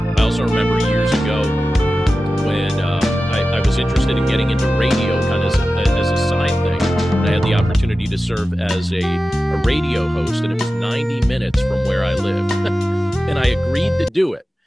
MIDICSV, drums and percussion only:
0, 0, Header, 1, 2, 480
1, 0, Start_track
1, 0, Key_signature, -2, "major"
1, 0, Tempo, 631579
1, 134, Time_signature, 6, 3, 24, 8
1, 10704, End_track
2, 0, Start_track
2, 0, Title_t, "Drums"
2, 133, Note_on_c, 9, 42, 84
2, 134, Note_on_c, 9, 36, 98
2, 209, Note_off_c, 9, 42, 0
2, 210, Note_off_c, 9, 36, 0
2, 364, Note_on_c, 9, 42, 48
2, 440, Note_off_c, 9, 42, 0
2, 610, Note_on_c, 9, 42, 84
2, 686, Note_off_c, 9, 42, 0
2, 851, Note_on_c, 9, 42, 97
2, 854, Note_on_c, 9, 39, 85
2, 864, Note_on_c, 9, 38, 106
2, 927, Note_off_c, 9, 42, 0
2, 930, Note_off_c, 9, 39, 0
2, 940, Note_off_c, 9, 38, 0
2, 1091, Note_on_c, 9, 42, 59
2, 1167, Note_off_c, 9, 42, 0
2, 1330, Note_on_c, 9, 42, 66
2, 1332, Note_on_c, 9, 36, 84
2, 1406, Note_off_c, 9, 42, 0
2, 1408, Note_off_c, 9, 36, 0
2, 1571, Note_on_c, 9, 36, 96
2, 1572, Note_on_c, 9, 42, 83
2, 1647, Note_off_c, 9, 36, 0
2, 1648, Note_off_c, 9, 42, 0
2, 1806, Note_on_c, 9, 42, 49
2, 1882, Note_off_c, 9, 42, 0
2, 2049, Note_on_c, 9, 42, 79
2, 2125, Note_off_c, 9, 42, 0
2, 2289, Note_on_c, 9, 42, 104
2, 2299, Note_on_c, 9, 39, 84
2, 2302, Note_on_c, 9, 38, 117
2, 2365, Note_off_c, 9, 42, 0
2, 2375, Note_off_c, 9, 39, 0
2, 2378, Note_off_c, 9, 38, 0
2, 2532, Note_on_c, 9, 42, 60
2, 2608, Note_off_c, 9, 42, 0
2, 2767, Note_on_c, 9, 42, 65
2, 2771, Note_on_c, 9, 36, 86
2, 2843, Note_off_c, 9, 42, 0
2, 2847, Note_off_c, 9, 36, 0
2, 3011, Note_on_c, 9, 36, 103
2, 3012, Note_on_c, 9, 42, 88
2, 3087, Note_off_c, 9, 36, 0
2, 3088, Note_off_c, 9, 42, 0
2, 3245, Note_on_c, 9, 42, 50
2, 3321, Note_off_c, 9, 42, 0
2, 3487, Note_on_c, 9, 42, 79
2, 3563, Note_off_c, 9, 42, 0
2, 3730, Note_on_c, 9, 42, 103
2, 3734, Note_on_c, 9, 39, 84
2, 3743, Note_on_c, 9, 38, 101
2, 3806, Note_off_c, 9, 42, 0
2, 3810, Note_off_c, 9, 39, 0
2, 3819, Note_off_c, 9, 38, 0
2, 3967, Note_on_c, 9, 42, 54
2, 4043, Note_off_c, 9, 42, 0
2, 4206, Note_on_c, 9, 42, 75
2, 4210, Note_on_c, 9, 36, 75
2, 4282, Note_off_c, 9, 42, 0
2, 4286, Note_off_c, 9, 36, 0
2, 4450, Note_on_c, 9, 36, 100
2, 4453, Note_on_c, 9, 42, 79
2, 4526, Note_off_c, 9, 36, 0
2, 4529, Note_off_c, 9, 42, 0
2, 4684, Note_on_c, 9, 42, 50
2, 4760, Note_off_c, 9, 42, 0
2, 4926, Note_on_c, 9, 42, 88
2, 5002, Note_off_c, 9, 42, 0
2, 5171, Note_on_c, 9, 39, 77
2, 5183, Note_on_c, 9, 38, 55
2, 5247, Note_off_c, 9, 39, 0
2, 5259, Note_off_c, 9, 38, 0
2, 5303, Note_on_c, 9, 38, 54
2, 5379, Note_off_c, 9, 38, 0
2, 5411, Note_on_c, 9, 48, 74
2, 5487, Note_off_c, 9, 48, 0
2, 5525, Note_on_c, 9, 47, 72
2, 5601, Note_off_c, 9, 47, 0
2, 5646, Note_on_c, 9, 45, 102
2, 5722, Note_off_c, 9, 45, 0
2, 5765, Note_on_c, 9, 43, 91
2, 5841, Note_off_c, 9, 43, 0
2, 5888, Note_on_c, 9, 36, 73
2, 5888, Note_on_c, 9, 42, 63
2, 5964, Note_off_c, 9, 36, 0
2, 5964, Note_off_c, 9, 42, 0
2, 6123, Note_on_c, 9, 42, 40
2, 6199, Note_off_c, 9, 42, 0
2, 6360, Note_on_c, 9, 42, 70
2, 6436, Note_off_c, 9, 42, 0
2, 6604, Note_on_c, 9, 42, 86
2, 6617, Note_on_c, 9, 37, 83
2, 6680, Note_off_c, 9, 42, 0
2, 6693, Note_off_c, 9, 37, 0
2, 6847, Note_on_c, 9, 42, 43
2, 6923, Note_off_c, 9, 42, 0
2, 7086, Note_on_c, 9, 42, 55
2, 7162, Note_off_c, 9, 42, 0
2, 7328, Note_on_c, 9, 36, 81
2, 7329, Note_on_c, 9, 42, 66
2, 7404, Note_off_c, 9, 36, 0
2, 7405, Note_off_c, 9, 42, 0
2, 7565, Note_on_c, 9, 42, 38
2, 7641, Note_off_c, 9, 42, 0
2, 7803, Note_on_c, 9, 42, 65
2, 7879, Note_off_c, 9, 42, 0
2, 8050, Note_on_c, 9, 42, 84
2, 8062, Note_on_c, 9, 37, 88
2, 8126, Note_off_c, 9, 42, 0
2, 8138, Note_off_c, 9, 37, 0
2, 8291, Note_on_c, 9, 42, 44
2, 8367, Note_off_c, 9, 42, 0
2, 8528, Note_on_c, 9, 42, 55
2, 8531, Note_on_c, 9, 36, 67
2, 8604, Note_off_c, 9, 42, 0
2, 8607, Note_off_c, 9, 36, 0
2, 8771, Note_on_c, 9, 36, 77
2, 8774, Note_on_c, 9, 42, 59
2, 8847, Note_off_c, 9, 36, 0
2, 8850, Note_off_c, 9, 42, 0
2, 9007, Note_on_c, 9, 42, 42
2, 9083, Note_off_c, 9, 42, 0
2, 9250, Note_on_c, 9, 42, 65
2, 9326, Note_off_c, 9, 42, 0
2, 9494, Note_on_c, 9, 42, 84
2, 9506, Note_on_c, 9, 37, 87
2, 9570, Note_off_c, 9, 42, 0
2, 9582, Note_off_c, 9, 37, 0
2, 9735, Note_on_c, 9, 42, 43
2, 9811, Note_off_c, 9, 42, 0
2, 9974, Note_on_c, 9, 42, 60
2, 10050, Note_off_c, 9, 42, 0
2, 10217, Note_on_c, 9, 36, 79
2, 10217, Note_on_c, 9, 42, 70
2, 10293, Note_off_c, 9, 36, 0
2, 10293, Note_off_c, 9, 42, 0
2, 10452, Note_on_c, 9, 42, 41
2, 10528, Note_off_c, 9, 42, 0
2, 10704, End_track
0, 0, End_of_file